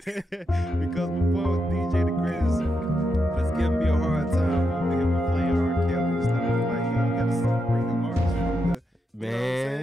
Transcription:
0.48 cello section F2, analog synth bass F2, analog synth pad F3 C4 G#4 F5, felt piano F4 F5
0.73 analog synth bass F2
0.96 cello section F2, analog synth bass F3
1.21 analog synth bass F2
1.44 cello section F2, analog synth bass F2, felt piano C5 C6
1.69 analog synth bass F2
1.92 cello section F2, analog synth bass F2, felt piano D#5
2.17 analog synth bass F3
2.40 cello section D#2, analog synth bass D#2, analog synth pad F#3 A#3 A#4 D#5
2.65 analog synth bass D#2
2.88 cello section D#2, analog synth bass D#3
3.13 analog synth bass D#2
3.36 cello section D#2, analog synth bass D#2
3.60 analog synth bass D#2
3.84 analog synth bass D#2, cello section D#2
4.09 analog synth bass D#3
4.32 cello section F2, analog synth bass F2, analog synth pad F3 C4 G#4 F5, felt piano C4 C5
4.57 analog synth bass F2
4.81 cello section F2, analog synth bass F3, felt piano A#4
5.04 analog synth bass F2
5.28 analog synth bass F2, cello section F2
5.52 analog synth bass F2
5.76 cello section F2, analog synth bass F2, felt piano G#4
6.00 analog synth bass F3
6.24 analog synth bass A#2, cello section A#2, analog synth pad C#4 A#4
6.48 analog synth bass A#2, felt piano A#4
6.72 cello section A#2, analog synth bass A#3
6.96 analog synth bass A#2
7.20 cello section A#2, analog synth bass A#2
7.44 analog synth bass A#2, felt piano C5
7.67 cello section A#2, analog synth bass A#2
7.93 analog synth bass A#3
8.16 cello section F2, analog synth bass F2, analog synth pad F3 C#4 A#4 F5, impact
8.40 analog synth bass F3
8.64 analog synth bass F3

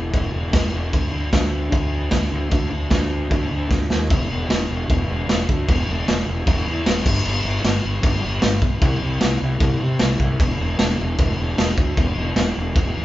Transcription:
Already playing: fingered electric bass E1
0.13 fingered electric bass E1, kick, crash
0.34 fingered electric bass E1
0.53 fingered electric bass E1, kick, snare, crash
0.74 fingered electric bass E1
0.93 fingered electric bass D2, kick, crash
1.13 fingered electric bass D2
1.33 fingered electric bass D2, kick, snare, crash
1.72 fingered electric bass D2, kick, crash
2.11 fingered electric bass D2, kick, snare, crash
2.33 fingered electric bass D2
2.51 fingered electric bass D2, kick, crash
2.73 fingered electric bass D2
2.90 fingered electric bass D2, kick, snare, crash
3.31 fingered electric bass D2, kick, crash
3.51 fingered electric bass D2
3.71 fingered electric bass D2, kick, snare
3.90 fingered electric bass D#2, snare
4.10 fingered electric bass E1, kick, crash
4.31 fingered electric bass E1
4.50 fingered electric bass E1, snare, crash
4.70 fingered electric bass E1
4.90 fingered electric bass E1, kick, crash
5.10 fingered electric bass E1
5.29 fingered electric bass E1, snare, crash
5.49 fingered electric bass D2, kick
5.68 fingered electric bass E1, kick, crash
5.88 fingered electric bass E1
6.08 fingered electric bass E1, snare, crash
6.28 fingered electric bass E1
6.47 fingered electric bass E1, kick, crash
6.67 fingered electric bass E2
6.86 fingered electric bass E1, snare, crash
7.06 fingered electric bass G1, kick, crash
7.25 fingered electric bass G1, crash
7.45 fingered electric bass G1
7.64 fingered electric bass G1, snare, crash
7.85 fingered electric bass G1
8.03 fingered electric bass G1, kick, crash
8.24 fingered electric bass G1
8.42 fingered electric bass G1, snare, crash
8.62 fingered electric bass B1, kick
8.81 fingered electric bass C2, kick, crash
9.02 fingered electric bass C2
9.21 fingered electric bass C2, snare, crash
9.42 fingered electric bass C2
9.60 fingered electric bass C2, kick, crash
9.82 fingered electric bass C3
9.99 fingered electric bass C2, snare, crash
10.20 fingered electric bass C2, kick
10.40 fingered electric bass E1, kick, crash
10.61 fingered electric bass E1
10.79 fingered electric bass E1, snare, crash
11.01 fingered electric bass E1
11.19 fingered electric bass E1, kick, crash
11.40 fingered electric bass E1
11.58 fingered electric bass E1, snare, crash
11.78 fingered electric bass D2, kick
11.97 fingered electric bass E1, kick, crash
12.18 fingered electric bass E1
12.36 fingered electric bass E1, snare, crash
12.58 fingered electric bass E1
12.76 fingered electric bass E1, kick, crash
12.97 fingered electric bass E2

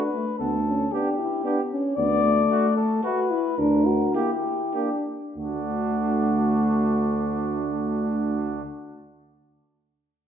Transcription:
Already playing: french horn D4, cornet B4
0.13 french horn A3
0.39 tuba D2, french horn B3, cornet A4
0.66 french horn C#4
0.92 trombone B3, french horn D4, cornet G4, trumpet G4
1.19 french horn E4
1.44 trombone B3, french horn D4, trumpet G4
1.71 french horn C#4
1.96 tuba D2, french horn B3, cornet D5
2.24 french horn A3
2.50 trombone A3, trumpet F#4
2.77 cornet A4
3.04 trombone A3, trumpet F#4, french horn F#4, cornet B4
3.31 french horn E4
3.58 tuba D2, french horn D4, cornet A#4
3.86 french horn F#4
4.14 trombone A#3, french horn E4, cornet G4, trumpet G4
4.74 trombone A#3, french horn D4, trumpet G4
5.36 tuba D2, trombone D3, french horn A3, trumpet D4, cornet F#4

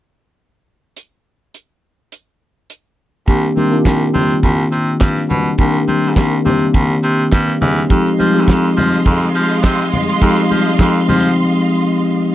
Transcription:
0.97 closed hi-hat
1.54 closed hi-hat
2.12 closed hi-hat
2.70 closed hi-hat
3.27 baritone saxophone C2, tine electric piano D#3 A#3 C4 D4 G4, kick, closed hi-hat
3.44 closed hi-hat, muted conga
3.56 baritone saxophone C3, tine electric piano D#3 A#3 C4 D4 G4, closed hi-hat, high conga
3.71 tine electric piano D#3 A#3 C4 D4 F4, closed hi-hat
3.79 tine electric piano G4
3.85 baritone saxophone C2, kick, snare, clap
4.00 closed hi-hat, muted conga
4.14 baritone saxophone C3, open hi-hat, high conga, low conga
4.31 closed hi-hat
4.43 baritone saxophone C2, kick, closed hi-hat, muted conga, low conga
4.59 closed hi-hat
4.72 baritone saxophone C3, closed hi-hat
4.87 closed hi-hat
5.00 baritone saxophone G2, kick, snare, clap, muted conga
5.16 snare, closed hi-hat, muted conga
5.30 baritone saxophone B2, closed hi-hat, high conga, low conga
5.46 closed hi-hat
5.58 baritone saxophone C2, tine electric piano D#3 A#3 C4 D4 G4, kick, closed hi-hat
5.74 closed hi-hat, muted conga
5.88 baritone saxophone C3, closed hi-hat, high conga
6.04 closed hi-hat
6.16 baritone saxophone C2, tine electric piano D#3 A#3 C4 D4 G4, kick, snare, clap, muted conga
6.31 closed hi-hat
6.44 baritone saxophone C3, tine electric piano D#3 A#3 C4 D4 G4, open hi-hat, high conga, low conga
6.61 closed hi-hat
6.74 baritone saxophone C2, kick, closed hi-hat, muted conga, low conga
6.90 closed hi-hat, muted conga
7.03 baritone saxophone C3, closed hi-hat
7.19 closed hi-hat
7.32 baritone saxophone G2, kick, snare, clap
7.48 snare, closed hi-hat, muted conga
7.61 baritone saxophone E2, closed hi-hat, high conga, low conga
7.78 closed hi-hat
7.89 baritone saxophone F2, tine electric piano F3 G#3 C4 D#4 G4, string section G#3 D#5 F5 C6, kick, closed hi-hat
8.06 closed hi-hat, muted conga
8.18 tine electric piano F3 G#3 C4 D#4 G4, baritone saxophone F3, closed hi-hat, high conga
8.34 tine electric piano F3 G#3 C4 D#4 G4, closed hi-hat
8.48 baritone saxophone F2, kick, snare, clap, muted conga
8.63 closed hi-hat, muted conga
8.77 baritone saxophone F3, open hi-hat, high conga, low conga
8.93 closed hi-hat
9.06 baritone saxophone F2, kick, closed hi-hat, low conga
9.22 closed hi-hat, muted conga
9.35 baritone saxophone F3, closed hi-hat
9.50 closed hi-hat
9.63 baritone saxophone C3, kick, snare, clap, muted conga
9.79 closed hi-hat, muted conga
9.93 closed hi-hat, high conga, low conga
10.09 closed hi-hat
10.21 baritone saxophone F2, tine electric piano F3 G#3 C4 D#4 G4, kick, closed hi-hat
10.38 closed hi-hat, muted conga
10.51 baritone saxophone F3, closed hi-hat, high conga
10.68 closed hi-hat
10.79 baritone saxophone F2, tine electric piano F3 G#3 C4 D#4 G4, kick, snare, clap
10.94 closed hi-hat
11.08 tine electric piano F3 G#3 C4 D#4 G4, baritone saxophone F3, open hi-hat, high conga, low conga
11.24 closed hi-hat

